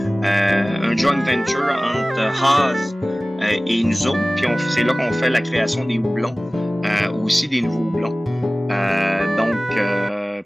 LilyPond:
<<
  \new Staff \with { instrumentName = "Oboe" } { \time 4/4 \key a \minor \tempo 4 = 95 r4. r16 gis'16 a'16 c''16 f''16 dis''16 e''16 c''16 a'16 f'16 | fis'16 a'16 r2 d''8 b'4~ | b'8 r2. r8 | r2 r8 d''8 b'4 | }
  \new Staff \with { instrumentName = "Nylon-string guitar" } { \time 4/4 \key a \minor << { <g c' e'>8 r16 <g c' e'>8. <g c' e'>8 <a c' g'>16 <a c' g'>8. <a c' g'>8. r16 | <c' d' a'>8 r16 <c' d' a'>8. <c' d' a'>16 r16 <f b d'>16 <f b d'>8. <f b d'>8 <f b d'>16 r16 | <b d' gis'>8. <b d' gis'>8. <b d' gis'>16 r16 <f a d'>16 <f a d'>8. <f a d'>8. r16 | <b d' gis'>16 r16 <b d' gis'>8. <b d' gis'>8. <b d' gis'>8 <b d' gis'>8. <b d' gis'>8. | } \\ { a,4 e4 f4 c4 | fis4 fis4 g,4 d4 | e4 b,4 b,4 b,4 | e4 b,4 e4 b,4 | } >> }
>>